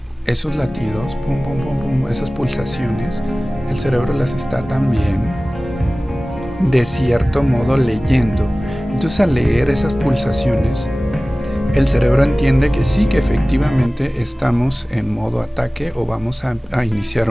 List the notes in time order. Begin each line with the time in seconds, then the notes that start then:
0.48 C#3 F3 G#3 A#3 C#4 F4
0.76 G#3
1.03 C#4
1.31 G#3
1.59 C#4
1.88 G#3
2.16 C#4
2.43 G#3
2.71 G#2 F3 C4
3.00 G#3
3.28 C4
3.56 G#3
3.85 C4
4.12 G#3
4.40 C4
4.68 G#3
4.96 F3 A#3 C#4, kick, floor tom
5.24 A#3
5.39 floor tom
5.52 C#4
5.80 A#3, kick
6.09 C#4, floor tom
6.37 A#3
6.64 C#4
6.93 A#3, floor tom
7.06 floor tom
7.20 D#3 G#3 C4, kick, floor tom
7.49 G#3
7.63 floor tom
7.77 C4
8.05 G#3, kick
8.33 C4, kick, floor tom
8.62 G#3
8.90 C4
9.17 G#3, floor tom
9.31 floor tom
9.45 A#1 C#3 G#3 A#3 F4 G#4, kick, floor tom
9.73 C#4
10.01 F4 C#5, snare
10.29 G#3, floor tom
10.57 A#1 C#4 C5, kick, floor tom
10.85 G#3
11.00 floor tom
11.13 C#4 C5, snare
11.41 G#3
11.55 floor tom
11.69 G#1 C3 C#3 G#3 C#5, kick, floor tom
11.97 C4
12.25 F4 A#4, snare
12.53 G#3 C5, floor tom
12.81 G#1 C4, kick, floor tom
13.09 G#3
13.24 floor tom
13.37 C4, snare
13.66 G#3
13.80 floor tom